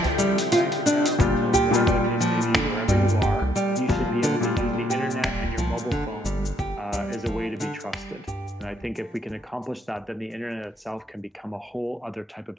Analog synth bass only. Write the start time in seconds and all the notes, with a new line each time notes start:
1.20 G1
2.88 G2
3.42 C2
3.89 G1
5.24 D1
5.57 C2
6.25 G1
6.59 G1
8.28 G2
8.81 C2
9.29 G1
10.64 D1
10.97 C2
11.65 G1